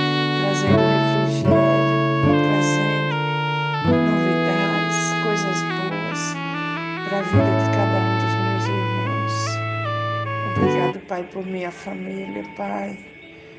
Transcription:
Already playing: nylon-string guitar D3 B3 D4, oboe F#4
0.67 nylon-string guitar C#3 A3
0.73 nylon-string guitar E4
0.77 oboe A4
1.45 nylon-string guitar C#3 A3
1.51 nylon-string guitar E4
1.55 oboe C#5
2.23 nylon-string guitar D3 D4
2.29 nylon-string guitar F4
2.33 oboe C5
3.12 oboe A#4
3.74 oboe A4
3.84 nylon-string guitar E3 B3
3.91 nylon-string guitar E4, oboe G#4
5.70 oboe F#4
5.91 oboe E4
6.11 oboe D4
6.34 oboe C#4
6.54 oboe D4
6.77 oboe E4
6.98 oboe F#4
7.20 oboe G#4
7.33 nylon-string guitar A2 C#4
7.39 nylon-string guitar E4, oboe A4
8.66 oboe B4
9.07 oboe C#5
9.47 oboe E5
9.85 oboe D5
10.26 oboe C#5
10.56 nylon-string guitar D3 B3
10.62 nylon-string guitar F#4, oboe B4

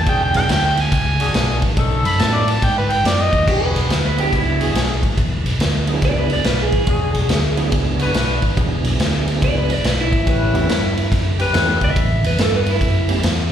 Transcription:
0.05 fingered electric bass E1, horn section D4 F#4 G#4, harmonica G5, kick, ride
0.23 harmonica G5
0.33 fingered electric bass B1, tonewheel organ F#3 B3 D4 E4 G#4, harmonica G5, ride
0.49 fingered electric bass D2, harmonica G5, snare, ride
0.65 harmonica G5
0.77 harmonica G#5, ride
0.92 fingered electric bass C#2, kick, snare, ride
1.19 horn section D4 F#4 G#4, ride
1.34 fingered electric bass B1, snare, ride
1.62 fingered electric bass G#1, kick, ride
1.76 fingered electric bass B1, horn section C#4 D#4 A4, kick, ride
2.04 fingered electric bass F#2, harmonica B5, ride
2.19 fingered electric bass A2, tonewheel organ F#3 B3 C#4 D#4 A4, harmonica A5, snare, ride
2.35 harmonica D5
2.48 harmonica A5, ride
2.62 fingered electric bass G#2, harmonica G5, kick, snare, ride
2.78 harmonica B4
2.90 harmonica G5, ride
3.04 fingered electric bass F#2, harmonica D5, snare, ride
3.21 harmonica D#5
3.33 fingered electric bass D#2, kick, ride
3.46 fingered electric bass E1, horn section D4 F#4 G#4, clean electric guitar G4, kick, crash
3.64 clean electric guitar B4
3.75 fingered electric bass B1, ride
3.89 fingered electric bass D2, snare, ride
4.06 clean electric guitar B4
4.17 tonewheel organ F#3 B3 D4 E4 G#4, clean electric guitar G4, ride
4.33 fingered electric bass C#2, clean electric guitar E4, kick, snare, ride
4.59 horn section D4 F#4 G#4, ride
4.74 fingered electric bass B1, snare, ride
5.03 fingered electric bass G#1, kick, ride
5.17 fingered electric bass E1, kick, ride
5.44 fingered electric bass B1, ride
5.59 fingered electric bass D2, snare, ride
5.87 tonewheel organ F#3 B3 D4 E4 G#4, ride
6.02 fingered electric bass C#2, clean electric guitar D5, kick, snare, ride
6.19 clean electric guitar B4
6.30 clean electric guitar D5, ride
6.44 fingered electric bass B1, clean electric guitar B4, snare, ride
6.62 clean electric guitar G#4
6.72 fingered electric bass G#1, kick, ride
6.86 fingered electric bass E1, horn section D4 F#4 G#4, kick, ride
7.14 fingered electric bass B1, ride
7.29 fingered electric bass D2, snare, ride
7.57 tonewheel organ F#3 B3 D4 E4 G#4, ride
7.72 fingered electric bass C#2, kick, snare, ride
7.99 horn section D4 F#4 B4, ride
8.14 fingered electric bass B1, snare, ride
8.42 fingered electric bass G#1, kick, ride
8.57 fingered electric bass E1, tonewheel organ F#3 B3 D4 E4 G#4, kick, ride
8.84 fingered electric bass B1, ride
9.00 fingered electric bass D2, snare, ride
9.28 ride
9.42 fingered electric bass C#2, clean electric guitar D5, kick, snare, ride
9.58 clean electric guitar B4
9.70 clean electric guitar D5, ride
9.84 fingered electric bass B1, clean electric guitar B4, snare, ride
10.01 clean electric guitar E4
10.12 fingered electric bass G#1, kick, ride
10.25 fingered electric bass A1, horn section C#4 G4 B4, kick, ride
10.54 fingered electric bass E2, tonewheel organ A3 B3 C#4 E4 G4, ride
10.69 fingered electric bass G2, snare, ride
10.97 ride
11.12 fingered electric bass F#2, kick, snare, ride
11.38 horn section C#4 G4 B4, ride
11.53 fingered electric bass E2, tonewheel organ A3 B3 C#4 E4 A4, snare, ride
11.81 fingered electric bass C#2, clean electric guitar E5, kick, ride
11.96 fingered electric bass A1, kick, ride
12.24 fingered electric bass E2, clean electric guitar B4, ride
12.38 fingered electric bass G2, clean electric guitar A4, snare, ride
12.55 clean electric guitar B4
12.66 clean electric guitar E4, ride
12.81 fingered electric bass F#2, kick, snare, ride
13.08 tonewheel organ A3 B3 C#4 E4 G4, ride
13.23 fingered electric bass E2, snare, ride

